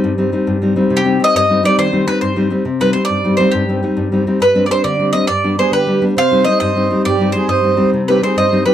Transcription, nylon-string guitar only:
\new Staff \with { instrumentName = "Nylon-string guitar" } { \time 6/8 \key c \minor \tempo 4. = 137 <g, g c' ees'>8 <g c' ees'>8 <g c' ees'>8 g,8 <g c' ees'>8 <g c' ees'>8 | c8 <g c' ees'>8 <g c' ees'>8 g,8 <g c' ees'>8 <g c' ees'>8 | ees8 <g c' ees'>8 <g c' ees'>8 g,8 <g c' ees'>8 <g c' ees'>8 | c8 <g c' ees'>8 <g c' ees'>8 g,8 <g c' ees'>8 <g c' ees'>8 |
g,8 <g c' ees'>8 <g c' ees'>8 g,8 <g c' ees'>8 <g c' ees'>8 | g,8 <g c' d'>8 <g c' d'>8 d8 <g c' d'>8 <g c' d'>8 | g,8 <g b d'>8 <g b d'>8 d8 <g b d'>8 <g b d'>8 | c8 <g c' ees'>8 <g c' ees'>8 g,8 <g c' ees'>8 <g c' ees'>8 |
g,8 <g c' ees'>8 <g c' ees'>8 g,8 <g c' ees'>8 <g c' ees'>8 | c8 <g c' ees'>8 <g c' ees'>8 g,8 <g c' ees'>8 <g c' ees'>8 | }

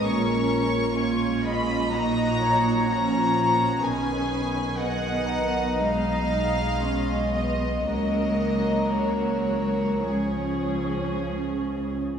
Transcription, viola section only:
\new Staff \with { instrumentName = "Viola section" } { \time 4/4 \key fis \major \tempo 4 = 60 << { cis'4 cis'4 dis'4 cis'8 cis'8~ | cis'4 b4 dis'4 cis'8 b8 | ais2 cis'2 | } \\ { gis4 gis4 fis4 eis4 | dis8 dis4. gis8 gis4. | fis2 eis2 | } >> }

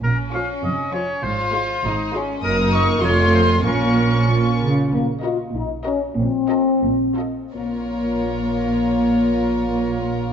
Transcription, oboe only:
\new Staff \with { instrumentName = "Oboe" } { \time 2/4 \key bes \minor \tempo 4 = 95 bes'8 f''8 ees''8 des''8 | c''4. r8 | bes'8 ees''8 des''8 c''8 | bes'4 r4 |
r2 | r2 | r2 | r2 | }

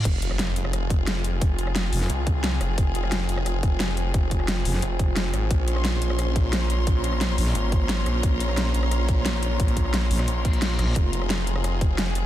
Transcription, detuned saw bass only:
\new Staff \with { instrumentName = "Detuned saw bass" } { \clef bass \time 4/4 \key f \minor \tempo 4 = 176 f,,4. f,,2~ f,,8 | r2 c,4. f,,8 | f,,4. f,,2~ f,,8 | r2 f,,4. aes,,8 |
bes,,4. bes,,2~ bes,,8 | bes,,4. r8 aes,,4. bes,,8 | bes,,4. bes,,2~ bes,,8 | bes,,4. r8 bes,,4. r8 |
f,,4. f,,2~ f,,8 | }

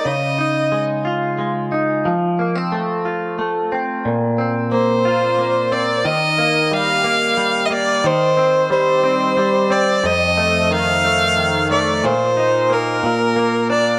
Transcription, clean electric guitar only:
\new Staff \with { instrumentName = "Clean electric guitar" } { \time 6/8 \key ees \major \tempo 4. = 60 des8 ees'8 aes8 f'8 aes8 ees'8 | f8 bes16 c'16 a8 f'8 a8 c'8 | bes,8 c'8 bes8 f'8 bes8 c'8 | ees8 bes8 g8 bes8 g8 bes8 |
ees8 c'8 g8 c'8 g8 c'8 | f,8 a8 ees8 a8 ees8 a8 | bes,8 ees'8 bes8 bes,8 bes8 d'8 | }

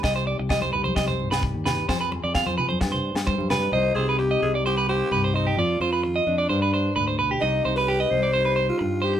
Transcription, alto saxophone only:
\new Staff \with { instrumentName = "Alto saxophone" } { \time 4/4 \key c \minor \tempo 4 = 130 r1 | r2. r8 b'8 | c''8 aes'8 g'8 aes'8 g'8 g'4 ees'8 | f'8 f'4 d'2 r8 |
ees'8. b'8. c''4~ c''16 f'8. g'8 | }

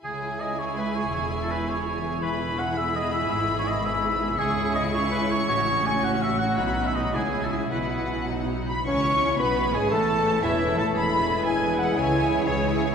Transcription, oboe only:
\new Staff \with { instrumentName = "Oboe" } { \time 6/8 \key cis \minor \tempo 4. = 111 gis'4 dis''8 cis''8 b'8 cis''8 | cis''8. a'16 b'8 cis''4. | b'4 fis''8 e''8 dis''8 e''8 | e''8. cis''16 dis''8 e''4. |
\key e \major gis'4 dis''8 cis''8 b'8 cis''8 | cis''4 gis''8 fis''8 e''8 fis''8 | fis''8. e''16 dis''8 gis'8. a'16 gis'8 | b'4. r4. |
cis''4. b'4 gis'8 | a'4. e'4 a'8 | gis'4. gis'4. | gis'4. gis'4. | }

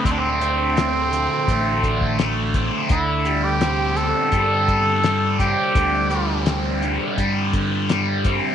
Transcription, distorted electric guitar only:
\new Staff \with { instrumentName = "Distorted electric guitar" } { \clef bass \time 4/4 \key c \lydian \tempo 4 = 84 <d a c'>8 a8 c'8 d8 a8 d8 a8 c'8 | d8 g8 c'8 d8 g8 d8 g8 c'8 | d8 g8 c'8 d8 g8 d8 g8 c'8 | }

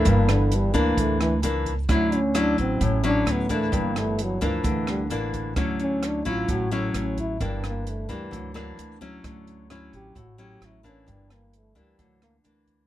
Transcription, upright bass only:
\new Staff \with { instrumentName = "Upright bass" } { \clef bass \time 4/4 \key g \lydian \tempo 4 = 131 g,,4. d,8 d,4 cis,4 | d,4. a,,8 a,,4 d,4 | g,,4. d,8 d,4 a,,4 | d,4. a,,8 a,,4 a,,4 |
g,,4. d,8 d,4 d,4 | d,4. a,,8 a,,4 a,,4 | g,,4. d,8 d,4 d,4 | }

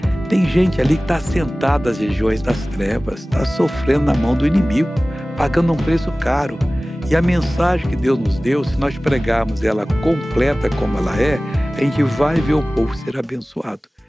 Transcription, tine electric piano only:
\new Staff \with { instrumentName = "Tine electric piano" } { \clef bass \time 4/4 \key c \major \tempo 4 = 73 <d f g c' g'>4. <d f g c' e'>2~ <d f g c' e'>8 | <c e g b e'>4. <c e g d' b'>2~ <c e g d' b'>8 | <c e g b e'>4. <c e g b d'>2~ <c e g b d'>8 | <c e g a e'>4. <c e g a d'>2~ <c e g a d'>8 | }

